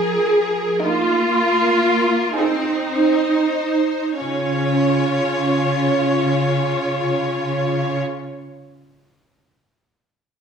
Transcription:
Already playing: cello section F3, violin section D4 A#4, viola section G#4
0.83 cello section A#3, violin section D#4, viola section F4
1.33 violin section A#4
2.36 cello section C4, viola section D#4, violin section G#4 C5
2.94 violin section C5
4.19 cello section C#3, viola section C#4, violin section F4 C#5

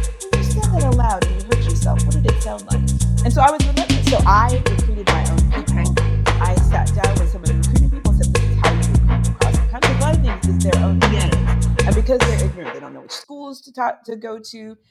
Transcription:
0.03 shaker
0.21 shaker
0.33 fingered electric bass C2, finger snap, cross-stick, shaker
0.50 shaker
0.63 fingered electric bass A#1, shaker
0.80 shaker
0.92 kick, shaker
1.10 shaker
1.22 finger snap, kick, cross-stick, shaker
1.40 shaker
1.52 fingered electric bass G#1, finger snap, cross-stick, shaker
1.69 shaker
1.82 fingered electric bass A#1, shaker
1.99 shaker
2.11 shaker
2.28 finger snap, kick, cross-stick, shaker
2.41 shaker
2.58 shaker
2.71 fingered electric bass C2, shaker
2.88 shaker
3.00 fingered electric bass A#1, shaker
3.18 shaker
3.30 shaker
3.48 shaker
3.60 kick, snare, shaker
3.77 snare, shaker
3.90 fingered electric bass G1, snare, shaker
4.07 snare, shaker
4.19 fingered electric bass F1, kick, shaker
4.49 shaker
4.66 fingered electric bass G#1, finger snap, cross-stick, shaker
4.79 kick, shaker
5.08 fingered electric bass C2, finger snap, cross-stick, clap, shaker
5.26 shaker
5.38 kick, shaker
5.68 fingered electric bass C2, shaker
5.85 shaker
5.97 fingered electric bass G#1, finger snap, cross-stick, shaker
6.27 fingered electric bass G#1, finger snap, cross-stick, clap, shaker
6.45 shaker
6.57 fingered electric bass F1, kick, shaker
6.87 shaker
7.04 fingered electric bass G#1, finger snap, cross-stick, shaker
7.16 kick, shaker
7.46 fingered electric bass C2, shaker
7.63 shaker
7.76 kick, shaker
8.05 fingered electric bass C2, kick, shaker
8.23 shaker
8.35 fingered electric bass G#1, finger snap, cross-stick, shaker
8.65 fingered electric bass A#1, finger snap, cross-stick, clap, shaker
8.83 shaker
8.95 kick, shaker
9.24 shaker
9.41 fingered electric bass G#1, finger snap, cross-stick, shaker
9.54 kick, shaker
9.84 fingered electric bass A#1, finger snap, cross-stick, clap, shaker
10.01 shaker
10.13 kick, shaker
10.43 fingered electric bass F2, shaker
10.61 shaker
10.73 fingered electric bass F2, finger snap, cross-stick, shaker
11.02 fingered electric bass C#2, finger snap, cross-stick, clap, shaker
11.20 shaker
11.32 fingered electric bass A#1, finger snap, kick, cross-stick, shaker
11.62 shaker
11.79 fingered electric bass C2, finger snap, cross-stick, shaker
11.92 kick, shaker
12.21 fingered electric bass C#2, finger snap, cross-stick, clap, open hi-hat, shaker
12.39 shaker

